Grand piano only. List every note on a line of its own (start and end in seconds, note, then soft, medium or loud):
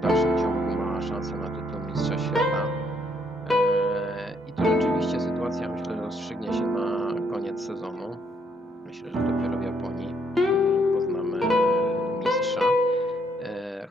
0.03 4.58 D2 soft
0.03 1.93 D3 soft
0.03 4.58 F3 soft
0.03 4.59 C4 soft
0.03 4.59 E4 medium
1.95 4.60 D3 soft
1.95 4.60 E3 soft
1.95 4.59 A3 soft
1.95 4.61 D4 soft
4.58 9.14 F2 soft
4.58 9.15 F3 soft
4.58 6.46 A3 soft
4.58 6.47 B3 soft
4.63 9.17 D#4 medium
6.47 9.14 A3 soft
6.47 9.15 B3 soft
6.47 9.16 F4 soft
9.14 13.62 E2 soft
9.14 13.62 B2 soft
9.14 11.41 E3 soft
9.14 13.62 G3 soft
9.14 13.62 D4 soft
11.42 13.62 E3 soft
11.42 13.62 A3 soft